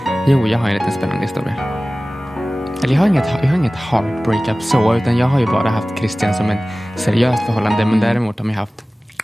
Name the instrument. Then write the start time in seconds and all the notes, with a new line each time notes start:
grand piano
0.06 F#2 C#5 A#5
0.80 A#3 C#4 F#4 G#5
1.57 C#2 A#4 F#5
2.36 A#3 C#4 F#4
3.16 E2 G#4 E5
3.94 G#3 B3 E4
4.33 A#5
4.71 F#2 F#5 B5
5.47 F#3 B3 C#4 C#6
6.20 F#2 D#5 F#5
6.96 A#3 B3 D#4
7.33 G#5
7.69 G#2 D#5 A#5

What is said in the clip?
Jo, jag har en liten spännande historia. Eller jag har inget, jag har inget heartbreakup så, utan jag har ju bara haft Christian som en seriöst förhållande. Men däremot har jag haft